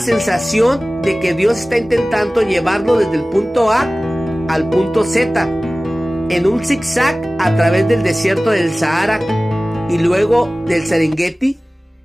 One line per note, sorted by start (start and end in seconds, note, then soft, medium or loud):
0.00 0.11 B2 medium
0.00 0.34 B3 medium
0.00 0.14 F#4 soft
0.00 0.11 B4 soft
0.11 1.96 E2 medium
0.11 1.03 D5 loud
0.34 2.18 E3 medium
0.81 1.27 E4 soft
1.03 1.96 C#5 medium
1.27 2.64 E4 soft
1.51 2.40 G4 soft
1.96 3.77 E2 medium
1.96 2.94 B4 medium
2.18 4.02 E3 medium
2.42 2.87 G4 soft
2.65 3.34 E4 soft
2.88 3.00 A4 medium
2.95 3.94 B4 medium
3.01 3.79 A4 medium
3.34 3.56 E4 soft
3.57 4.26 E4 soft
3.79 5.61 E2 medium
3.79 5.18 G4 medium
4.03 5.84 E3 medium
4.27 4.48 E4 soft
4.49 4.95 E4 soft
4.72 6.99 B4 medium
4.95 6.32 E4 soft
5.19 5.40 G4 soft
5.41 7.22 G4 soft
5.63 7.44 E2 medium
5.85 7.67 E3 medium
6.32 6.78 E4 soft
6.78 7.46 E4 soft
7.01 7.47 B4 soft
7.24 7.41 G4 soft
7.44 9.26 A2 medium
7.44 8.59 E4 medium
7.67 7.90 E3 medium
7.91 8.14 E3 soft
8.14 9.50 E3 soft
8.37 9.20 B4 medium
8.60 8.82 C#4 soft
8.83 9.04 C#4 soft
9.05 9.73 C#4 soft
9.21 10.20 B4 medium
9.28 11.06 A2 medium
9.28 11.12 A4 medium
9.51 11.14 E3 medium
9.74 9.97 C#4 soft
9.98 10.43 C#4 soft
10.44 10.65 C#4 soft
10.67 10.88 C#4 soft
10.89 11.06 C#4 soft